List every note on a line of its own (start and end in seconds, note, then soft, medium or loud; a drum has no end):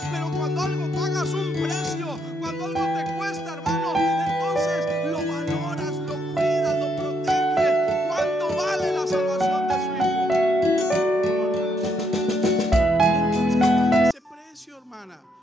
0.00 1.84 D3 medium
0.00 0.31 F#4 soft
0.00 0.61 A4 medium
0.32 0.92 F#4 soft
0.63 1.22 A4 medium
0.93 1.54 F#4 soft
1.23 1.90 A4 medium
1.54 1.69 E4 soft
1.69 1.91 F#4 soft
1.85 3.65 E3 medium
2.15 2.75 E4 soft
2.45 3.05 B4 soft
2.75 3.35 E4 soft
2.75 3.62 G5 medium
3.06 4.25 B4 medium
3.36 3.95 E4 soft
3.66 5.47 E3 medium
3.66 3.97 A5 medium
3.95 4.56 E4 soft
3.95 4.58 G5 medium
4.26 4.86 B4 soft
4.56 5.17 E4 medium
4.56 5.20 D5 medium
4.87 5.53 B4 medium
5.18 5.53 E4 soft
5.47 7.26 D3 medium
5.78 6.37 F#4 medium
6.08 6.66 A4 medium
6.37 6.97 F#4 soft
6.37 7.30 E5 medium
6.67 7.88 A4 medium
6.97 7.57 F#4 soft
7.27 9.09 D3 medium
7.27 7.56 F#5 medium
7.57 8.18 F#4 soft
7.57 8.20 E5 medium
7.88 8.49 A4 medium
8.18 8.79 F#4 soft
8.18 8.83 D5 medium
8.49 11.99 A4 medium
8.79 10.01 F#4 soft
9.10 10.91 F#3 medium
9.10 9.42 C#5 medium
9.40 10.98 A3 soft
9.40 9.72 F#5 medium
9.70 10.30 C#4 soft
9.70 10.02 G#5 medium
10.00 10.62 F#4 medium
10.00 10.32 F#5 medium
10.30 10.98 C#4 medium
10.30 10.93 E5 medium
10.62 10.78 E4 medium
10.78 10.98 F#4 medium
10.90 12.72 F#3 medium
10.90 11.55 D5 medium
11.23 12.79 A3 soft
11.54 12.12 D4 medium
11.83 12.42 F#4 medium
11.83 snare soft
11.98 snare soft
12.13 12.79 D4 medium
12.13 snare medium
12.28 snare medium
12.43 12.79 F#4 medium
12.43 snare medium
12.59 snare medium
12.72 14.11 E2 medium
12.72 14.11 B2 medium
12.72 14.11 E3 medium
12.72 14.11 G#3 medium
12.72 14.11 E4 medium
12.72 14.11 B4 medium
12.72 13.03 E5 medium
12.72 kick loud
12.72 closed hi-hat medium
13.00 14.11 G#3 medium
13.00 13.63 G#5 loud
13.00 closed hi-hat soft
13.32 13.92 B3 medium
13.32 closed hi-hat medium
13.61 14.11 E4 medium
13.61 13.93 F#5 medium
13.61 cross-stick loud
13.61 closed hi-hat medium
13.92 14.11 B3 medium
13.92 14.11 E5 loud
13.92 closed hi-hat soft